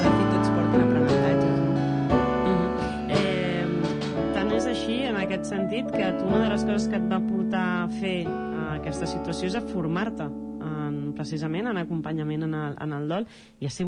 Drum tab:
RD |x-x-x-x-x-x-|x-x-x-x-x---|------------|------------|
SD |------o-----|------o---oo|------------|------------|
BD |o---o-------|o---o-------|------------|------------|

RD |------------|------------|
SD |------------|------------|
BD |------------|------------|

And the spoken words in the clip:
a la fi tots porten aprenentatges no? Uh -huh. eh, tant és així en aquest sentit que tu una de les coses que et va portar a fer uh, aquesta situació és a formar-te en, precisament en acompanyament en el, en el dol i a ser